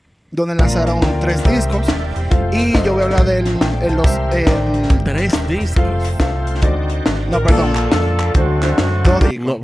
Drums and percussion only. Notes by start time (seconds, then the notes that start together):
0.59 kick, closed hi-hat
0.87 closed hi-hat
1.02 kick, snare, closed hi-hat
1.29 closed hi-hat
1.38 snare
1.45 kick, closed hi-hat
1.72 closed hi-hat
1.88 snare, closed hi-hat
2.16 closed hi-hat
2.31 kick, closed hi-hat
2.59 closed hi-hat
2.74 kick, snare, closed hi-hat
3.02 closed hi-hat
3.10 snare
3.18 kick, closed hi-hat
3.46 snare, closed hi-hat
3.61 snare, closed hi-hat
3.89 closed hi-hat
4.04 kick, closed hi-hat
4.32 closed hi-hat
4.47 kick, snare, closed hi-hat
4.74 closed hi-hat
4.83 snare
4.90 kick, closed hi-hat
5.18 closed hi-hat
5.33 snare, closed hi-hat
5.61 closed hi-hat
5.76 kick, closed hi-hat
6.04 closed hi-hat
6.20 kick, snare, closed hi-hat
6.47 closed hi-hat
6.55 snare
6.62 kick, closed hi-hat
6.90 closed hi-hat
7.06 snare, closed hi-hat
7.33 closed hi-hat
7.48 kick, crash
7.75 clap, closed hi-hat
7.92 snare, closed hi-hat
8.19 clap, closed hi-hat
8.35 kick, closed hi-hat
8.62 snare, clap, closed hi-hat
8.78 snare, closed hi-hat
9.05 kick, clap, closed hi-hat
9.21 kick, closed hi-hat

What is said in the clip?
Donde lanzaron tres discos. Y yo voy a hablar del. el- los, el, Tres discos. no, perdón. Dos discos.